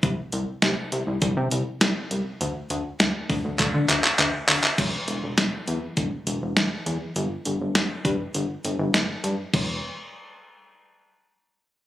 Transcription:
<<
  \new Staff \with { instrumentName = "Analog synth bass" } { \clef bass \time 4/4 \key e \minor \tempo 4 = 101 c,16 r16 c,16 r16 c,16 r16 c,16 c,16 c,16 c16 c,16 r16 c,16 r16 c,16 r16 | d,16 r16 d,16 r16 d,16 r16 d,16 d,16 d,16 d16 d,16 r16 d,16 r16 d,16 r16 | e,,16 r16 e,,16 e,,16 e,,16 r16 e,16 r16 e,,16 r16 e,,16 e,,16 e,,16 r16 e,16 r16 | g,,16 r16 g,,16 g,,16 g,,16 r16 g,16 r16 g,,16 r16 g,,16 g,,16 g,,16 r16 g,16 r16 |
e,,8 r2. r8 | }
  \new DrumStaff \with { instrumentName = "Drums" } \drummode { \time 4/4 <hh bd>8 hh8 <hh sn>8 hh8 <hh bd>8 hh8 <hh sn>8 hh8 | hh8 hh8 <hh sn>8 <hho bd>8 <hc hh bd>8 <hc hh>16 hc16 <hc hh>8 <hc hho>16 hc16 | <cymc hh bd>8 hh8 <hh sn>8 hh8 <hh bd>8 hh8 <hh sn>8 hh8 | hh8 hh8 <hh sn>8 <hh bd>8 hh8 hh8 <hh sn>8 hh8 |
<cymc bd>4 r4 r4 r4 | }
>>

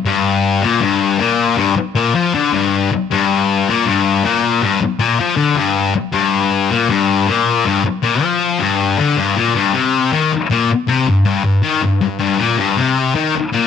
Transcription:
\new Staff \with { instrumentName = "Distorted electric guitar" } { \clef bass \time 4/4 \key g \minor \tempo 4 = 158 g,4. bes,8 g,4 bes,4 | g,8 r8 bes,8 f8 d8 g,4 r8 | g,4. bes,8 g,4 bes,4 | g,8 r8 bes,8 f8 d8 g,4 r8 |
g,4. bes,8 g,4 bes,4 | g,8 r8 bes,8 f4 g,4 d8 | g,8 bes,8 g,8 c4 ees8 r8 bes,8 | r8 c8 g,8 g,8 g,8 ees8 g,8 g,8 |
g,8 bes,8 g,8 c4 ees8 r8 bes,8 | }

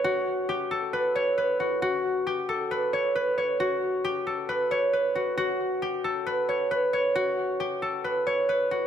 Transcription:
\new Staff \with { instrumentName = "Harp" } { \time 4/4 \key a \mixolydian \tempo 4 = 135 fis'4 g'8 a'8 b'8 cis''8 b'8 fis'8 | fis'4 g'8 a'8 b'8 cis''8 b'8 cis''8 | fis'4 g'8 a'8 b'8 cis''8 b'8 fis'8 | fis'4 g'8 a'8 b'8 cis''8 b'8 cis''8 |
fis'4 g'8 a'8 b'8 cis''8 b'8 fis'8 | }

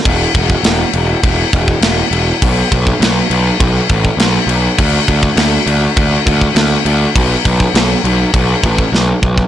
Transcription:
<<
  \new Staff \with { instrumentName = "Picked electric bass" } { \clef bass \time 4/4 \key b \minor \tempo 4 = 101 e,,8 e,,8 e,,8 e,,8 e,,8 e,,8 e,,8 e,,8 | b,,8 b,,8 b,,8 b,,8 b,,8 a,,8 b,,8 b,,8 | d,8 d,8 d,8 d,8 d,8 d,8 d,8 d,8 | b,,8 b,,8 b,,8 b,,8 b,,8 a,,8 b,,8 b,,8 | }
  \new DrumStaff \with { instrumentName = "Drums" } \drummode { \time 4/4 <cymc bd>8 <cymc bd>16 bd16 <cymc sn>8 cymc8 <cymc bd>8 <cymc bd>16 bd16 <cymc sn>8 cymc8 | <cymc bd>8 <cymc bd>16 bd16 <cymc sn>8 cymc8 <cymc bd>8 <cymc bd>16 bd16 <cymc sn>8 cymc8 | <cymc bd>8 <cymc bd>16 bd16 <cymc sn>8 cymc8 <cymc bd>8 <cymc bd>16 bd16 <cymc sn>8 cymc8 | <cymc bd>8 <cymc bd>16 bd16 <cymc sn>8 cymc8 <cymc bd>8 <cymc bd>16 bd16 sn8 bd16 bd16 | }
>>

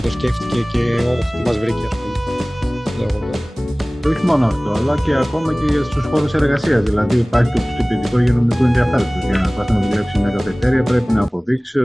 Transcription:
<<
  \new Staff \with { instrumentName = "Harmonica" } { \time 4/4 \key d \lydian \tempo 4 = 128 d''2 e''4 e''8 b'8~ | b'2.~ b'8 r8 | r8 d''4 b'2 d''8~ | d''4. r2 e''16 fis''16~ |
fis''4. r8 gis''4 fis''8. e''16 | fis''2. r4 | }
  \new Staff \with { instrumentName = "Reed electric piano" } { \time 4/4 \key d \lydian << { r1 | r1 | r1 | r1 |
r1 | r4. d''8 fis''8 fis''8 a''8 gis''8 | } \\ { <fis a d' fis'>8 r16 <fis a d' fis'>8 r16 <fis a d' fis'>16 r16 <gis b e' gis'>8 r16 <gis b e' gis'>8 r16 <gis b e' gis'>16 r16 | <b d' fis' b'>8 r16 <b d' fis' b'>8 r16 <b d' fis' b'>16 r16 <a cis' fis' a'>8 r16 <a cis' fis' a'>8 r16 <a cis' fis' a'>16 r16 | <a d' fis' a'>8 r16 <a d' fis' a'>8 r16 <a d' fis' a'>16 r16 <b e' gis' b'>8 r16 <b e' gis' b'>8 r16 <b e' gis' b'>16 r16 | <b d' fis' b'>8 r16 <b d' fis' d''>8 r16 <b d' fis' cis''>16 r16 <a cis' fis' a'>8 r16 <a cis' fis' a'>8 r16 <a cis' fis' a'>16 r16 |
<a d' fis' a'>8 r16 <a d' fis' a'>8 r16 <a d' fis' a'>16 r16 <b e' gis' b'>8 r16 <b e' gis' b'>8 r16 <b e' gis' b'>16 r16 | <b d' fis' b'>8 r16 <b d' fis' b'>8 r16 <b d' fis' b'>16 r16 <a cis' fis' a'>8 r16 <a cis' fis' a'>8 r16 <a cis' fis' a'>16 r16 | } >> }
  \new Staff \with { instrumentName = "Fingered electric bass" } { \clef bass \time 4/4 \key d \lydian d,8 a,,8 a,,8 d8 e,8. e,16 cis,16 r16 a,,16 ais,,16 | r8 fis,,8 fis,,8 b,8 fis,,8 fis,,8 e,,16 r16 bis,,16 cis,16 | r8 a,,8 a,,8 d8 e,8 e,8 cis,16 r16 a,,16 ais,,16 | r8 fis,,8 fis,,8 b,8 fis,,8 fis,,8 e,,16 r16 bis,,16 cis,16 |
d,8 a,,8 a,,8 d8 e,8 e,8 cis,8 b,,8 | b,,8 fis,,8 fis,,8 b,8 fis,,8 fis,,8 e,,16 r16 bis,,16 cis,16 | }
  \new DrumStaff \with { instrumentName = "Drums" } \drummode { \time 4/4 <hh bd sn>8 <hh bd>16 sn16 <hh sn>8 <hh bd>8 <hh sn>8 <hh bd>8 <hh sn>8 hh16 hh16 | <hh bd sn>8 <hh bd>16 <hh sn>16 <hh sn>8 <hh bd>8 <hh sn>8 <hh bd>8 <hh sn>8 hh16 hh16 | <hh bd sn>8 <hh bd>16 <hh sn>16 <hh sn>8 <hh bd>8 <hh sn>8 <hh bd>8 <hh sn>8 hh16 hh16 | <hh bd sn>8 <hh bd>16 hh16 <hh sn>8 <hh bd>8 <hh sn>8 <hh bd>8 <hh sn>8 <hh bd>16 hh16 |
<hh bd sn>8 <hh bd>8 <hh sn>8 <hh bd>8 <hh sn>8 <hh bd>8 <hh sn>8 hh16 hh16 | <hh bd sn>8 <hh bd>16 sn16 <hh sn>8 <hh bd>8 <hh sn>8 <hh bd>8 <hh sn>8 hh16 hh16 | }
>>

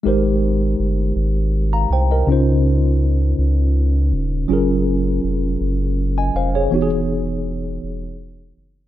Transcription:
<<
  \new Staff \with { instrumentName = "Tine electric piano" } { \time 6/8 \key aes \major \tempo 4. = 54 << { r2 r16 <f'' bes''>16 <c'' g''>16 <bes' ees''>16~ | <bes' ees''>16 r2 r8. | r2 r16 <ees'' aes''>16 <c'' f''>16 <aes' des''>16~ | <aes' des''>16 r2 r8. | } \\ { <aes ees' g' bes' c''>2. | <des des' ees' f' c''>2. | <ges des' f' aes' bes'>2. | <e b dis' fis' g' gis'>2. | } >> }
  \new Staff \with { instrumentName = "Analog synth bass" } { \clef bass \time 6/8 \key aes \major aes,,4 g,,8 aes,,4 c,8 | des,4. des,4 ees,,8 | ges,,4 f,,8 ges,,4 f,,8 | e,,4. e,,4 fis,,8 | }
>>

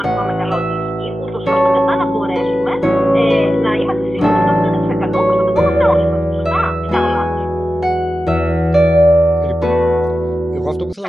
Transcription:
<<
  \new Staff \with { instrumentName = "Harp" } { \time 6/8 \key a \major \tempo 4. = 44 fis''8 e''4 cis''4 b'8 | cis''8 b'4 a'4 cis''8 | d''4 e''8 gis''4 fis''8 | e''8 d''4 b'4. | }
  \new Staff \with { instrumentName = "Harp" } { \time 6/8 \key a \major <a,, cis'>4. <fis cis' a'>4. | <a,, fis cis' e'>4. <a,, fis d' e'>4. | e,4. <gis b fis'>4. | e,4. <a b fis'>4. | }
>>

